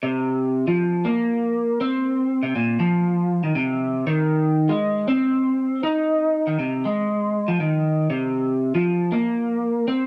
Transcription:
\new Staff \with { instrumentName = "Clean electric guitar" } { \clef bass \time 4/4 \key c \minor \tempo 4 = 119 c4~ c16 f8. bes4. c'8~ | c'8. c16 bes,8 f4~ f16 ees16 c4 | ees4~ ees16 aes8. c'4. ees'8~ | ees'8. ees16 c8 aes4~ aes16 f16 ees4 |
c4~ c16 f8. bes4. c'8 | }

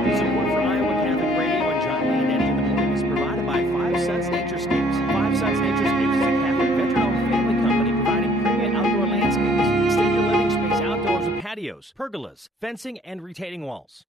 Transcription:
<<
  \new Staff \with { instrumentName = "Upright piano" } { \time 6/8 \key des \lydian \tempo 4. = 53 << { aes'2~ aes'8 r8 | r2. | r2. | r2. |
r2. | } \\ { c,8 <aes' ees''>8 <ees' aes' ees''>8 <ees' aes' ees''>8 <aes' ees''>8 <ees' aes' ees''>8 | des,8 f'8 aes'8 f'8 c''8 f'8 | des,8 aes,8 aes'8 f'8 c''8 f'8 | des,8 f'8 aes'8 f'8 bes'8 f'8 |
des,8 aes,8 aes'8 f'8 bes'8 f'8 | } >> }
  \new Staff \with { instrumentName = "Violin" } { \time 6/8 \key des \lydian aes16 c'16 ees'16 c'16 aes16 c'16 f'8 ees'8 c'8 | f'8 f'8 f'8 f'8 f'8 f'8 | f'8 f'8 f'8 f'8 f'8 f'8 | aes'8 aes'8 aes'8 aes'8 aes'8 aes'8 |
aes'8 aes'8 aes'8 aes'8 aes'8 aes'8 | }
  \new Staff \with { instrumentName = "Cello" } { \time 6/8 \key des \lydian ees'2~ ees'16 r16 bes8 | aes4. f4. | des'2~ des'8 c'8 | bes4. aes4. |
f'2~ f'8 r8 | }
>>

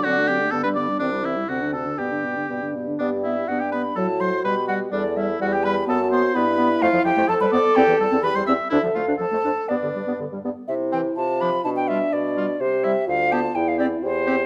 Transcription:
<<
  \new Staff \with { instrumentName = "Flute" } { \time 2/4 \key g \major \tempo 4 = 125 fis''8 g''8 a''16 b''16 d'''8 | d''8 e''8 fis''8 a''8 | g''4. r8 | d''8 e''8 fis''16 g''16 b''8 |
a''8 c'''8 b''8 fis''8 | d''8 e''8 fis''16 g''16 b''8 | a''8 c'''8 b''4 | \key c \major f''8 g''8 a''16 b''16 d'''8 |
g''8 a''8 b''16 c'''16 e'''8 | e''8 f''8 a''4 | d''4 r4 | e''8 g''8 a''8 b''8 |
a''16 g''16 e''8 d''4 | c''8 e''8 f''8 a''8 | g''16 f''16 d''8 c''4 | }
  \new Staff \with { instrumentName = "Oboe" } { \time 2/4 \key g \major fis'8 g'8 a'16 b'16 d''8 | d'8 e'8 fis'8 a'8 | g'4. r8 | d'8 e'8 fis'16 g'16 b'8 |
a'8 c''8 b'8 fis'8 | d'8 e'8 fis'16 g'16 b'8 | a'8 c''8 b'4 | \key c \major f'8 g'8 a'16 b'16 d''8 |
g'8 a'8 b'16 c''16 e''8 | e'8 f'8 a'4 | d'4 r4 | r8 c'8 r8 d'8 |
r8 f'8 r8 f'8 | r8 e'8 r8 g'8 | r8 g'8 r8 g'8 | }
  \new Staff \with { instrumentName = "Clarinet" } { \time 2/4 \key g \major c'16 d'16 c'16 d'16 b16 d'16 b16 d'16 | c'16 e'16 c'16 e'16 c'16 d'16 c'16 d'16 | b16 d'16 b16 d'16 b16 d'16 b16 d'16 | b8 b8 b8 b8 |
fis8 fis8 g8 g8 | g8 g8 g8 g8 | b8 b8 b8 b8 | \key c \major a16 f16 f16 a16 f16 g16 b16 r16 |
c'16 e16 g16 c'16 e16 g16 c'16 r16 | d'16 f16 a16 d'16 f16 a16 d'16 r16 | b16 d16 g16 b16 d16 g16 b16 r16 | r8 e8 r8 f8 |
r8 g8 r8 g8 | r8 g8 r8 b8 | r8 c'8 r8 c'8 | }
  \new Staff \with { instrumentName = "French horn" } { \clef bass \time 2/4 \key g \major fis16 a16 fis16 a16 d16 g16 d16 g16 | e16 g16 e16 g16 c16 d16 c16 d16 | b,16 d16 b,16 d16 b,16 d16 b,16 d16 | g'4 d'4 |
fis'4 g'4 | a'4 g'4 | fis'4 e'4~ | \key c \major e'4 a'4~ |
a'4 g'4 | a'4 a'4 | b'4. r8 | e'4 f'4 |
d'2 | g'4 f'4 | e'4 g'4 | }
  \new Staff \with { instrumentName = "Bassoon" } { \clef bass \time 2/4 \key g \major d4 g,4 | c,4 d,4 | g,4 g,4 | g,4 g,4 |
a,4 b,4 | e,4 e,4 | fis,4 g,4 | \key c \major f,16 f,16 f,16 f,16 f,16 f,16 f,16 r16 |
e,16 e,16 e,16 e,16 e,16 e,16 e,16 r16 | d,16 d,16 d,16 d,16 f,16 f,16 f,16 r16 | g,16 g,16 g,16 g,16 g,16 g,16 g,16 r16 | c8. r16 c8. r16 |
b,8. r16 b,8. r16 | c8. r16 d,8. r16 | e,8. r16 e,8. r16 | }
>>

